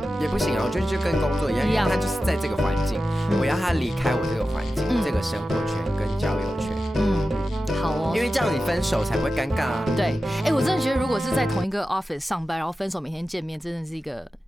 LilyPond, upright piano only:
\new Staff \with { instrumentName = "Upright piano" } { \time 4/4 \key a \minor \tempo 4 = 165 r4 <d' g' b'>8 r4. <d' g' b'>8 r8 | r4 <d' g' b'>8 r4. <d' g' b'>8 r8 | r4 <e' a' c''>8 r4. <e' a' c''>8 r8 | r4 <e' a' c''>8 r4. <e' a' c''>8 r8 |
r4 <d' g' b'>8 r4. <d' g' b'>8 r8 | r4 <d' g' b'>8 r4. <d' g' b'>8 r8 | r4 <e' a' c''>8 r4. <e' a' c''>8 r8 | r4 <e' a' c''>8 r4. <e' a' c''>8 r8 | }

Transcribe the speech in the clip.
也不行啊，我觉得就跟工作一样，因为他就是在这个环境，我要他离开我这个环境、这个生活圈跟交友圈。嗯嗯。好哦，因为这样你分手才不会尴尬啊。对，哎，我真的觉得如果是在同一个 office 上班，然后分手每天见面，真的是一个，